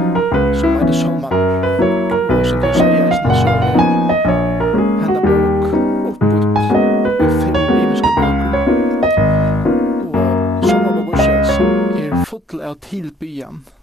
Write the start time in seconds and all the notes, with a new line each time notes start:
Already playing: F3 F#3 C#4 D#4 F4
0.15 A#4
0.32 C#2 B4
0.63 E4
0.81 E3 B3 C#4
1.31 F#2 A#4
1.63 B4
1.79 F#3 A#3 E4 C#5
2.11 A#4
2.29 B1 B4
2.63 C#5
2.75 F3 A#3 B3 C#4 D#4
2.80 D#5
3.11 F5
3.24 F#1 A#2
3.30 F#5
3.47 F5
3.62 F#5
3.74 F3 A#3 B3 C#4 D#4
3.79 G#5
4.09 D#5
4.25 A#1 C#5
4.60 A#4
4.73 G#3 A#3 C#4
4.78 G#4
5.08 F#4
5.23 D#2 G3 G4
5.73 G3 B3 C#4 D#4
6.21 G#2 G#3
6.56 G#5
6.69 G#3 A#3 B3 C#4 F#4
6.75 D#5
7.05 B4
7.20 D#2 D#3
7.54 C#5
7.68 G#3 A#3 B3 C#4 F#4
8.04 A#5
8.17 C#2
8.22 F5
8.53 C#5
8.66 A#3 B3 C#4 D#4 F4
9.03 D#5
9.17 G#1
9.65 A#3 B3 C#4 D#4 F4
10.14 F#2 A#3
10.62 F#3 G#3 A#3 F4
10.69 F5
11.13 C#2
11.19 D#5
11.49 C#5
11.59 F#3 G#3 A#3 F4
12.12 F2